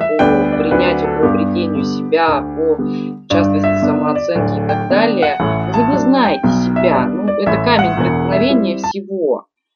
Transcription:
grand piano
0.01 E5
0.19 D2 D3 G3 B3 B4 D5 G5
0.52 D5
0.71 D2 D3 F#3 C4 D4 F#4 B4
1.04 A4
1.23 G2 B3 D4 G4
1.75 D3 G3 B3
2.28 D2
2.78 D3 G3 B3
3.30 G1 G2 D5
3.64 E5
3.82 D3 B3 D4
4.15 D5
4.35 D1 D2
4.69 G5
4.89 D3 B3 D4
5.22 F#5
5.40 A1 A2
5.74 A5
5.93 F#3 C4 D4
6.25 G5
6.43 B1 B2
6.76 E5
6.94 G3 B3 D4 D5
7.28 D5
7.46 A1 A2 E5
7.79 F#5
7.97 E1 E2
8.32 E5
8.49 G3 C4 E4
8.84 A5

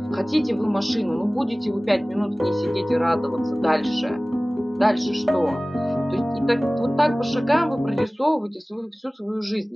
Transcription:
felt piano
Already playing: G#2 G#3 B3 G#4
0.11 G#3
0.39 B3
0.63 G#3
0.89 B3
1.14 G#3
1.38 B3
1.66 G#3
1.92 B3
2.17 G#3
2.40 G#2 B4
2.66 G#3
2.90 B3
3.13 G#3
3.38 B3
3.62 G#3
3.84 B3
4.09 G#3
4.32 B3
4.57 G#3
4.80 B3
5.06 G#3
5.28 F#2 D#5
5.51 C#3
5.74 A#3
5.96 C#3
6.18 A#3
6.41 C#3
6.62 A#3 C#5
6.85 C#3
7.08 A#3
7.31 C#3
7.54 A#3
7.77 C#3
7.98 G#2 B4

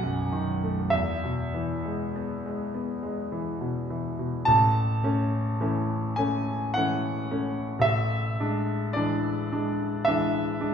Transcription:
grand piano
Already playing: B1 F#5
0.03 F#2
0.32 D#3
0.63 A3
0.90 E2 E5
1.24 B2
1.54 E3
1.85 G#3
2.16 B3
2.46 G#3
2.74 B3
3.03 G#3
3.32 E3
3.61 B2
3.90 E3
4.19 B2
4.45 A1 A5
5.04 A3 C#4
5.61 E3 A3 C#4
6.16 A3 C#4 G#5
6.74 E3 A3 C#4 F#5
7.31 A3 C#4
7.79 A1 E5
8.40 G#3 D4
8.93 E3 G#3 D4 D5
9.52 G#3 D4
10.05 E3 G#3 D4 E5
10.61 G#3 D4

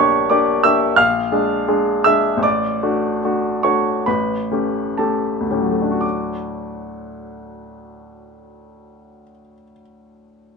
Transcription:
grand piano
Already playing: A#1 A#3 D4 G4 C#5 C#6
0.30 A#3 D4 G4 D5 D6
0.64 A#3 D4 G4 E5 E6
0.96 A#1 F5 F6
1.32 G#3 D4 G#4
1.68 G#3 D4 G#4
2.04 G#3 D4 G#4 E5 E6
2.37 A1
2.43 D5 D6
2.83 A3 D4 F#4
3.24 A3 D4 F#4
3.63 A3 D4 F#4 C#5 C#6
4.06 A1 B4 B5
4.51 A3 C#4 G4
4.98 A3 C#4 G4 A4 A5
5.41 D2
5.50 A2 A3 C#4 G4
5.61 F#3
5.71 A3
5.82 D4
5.92 F#4
6.01 D6

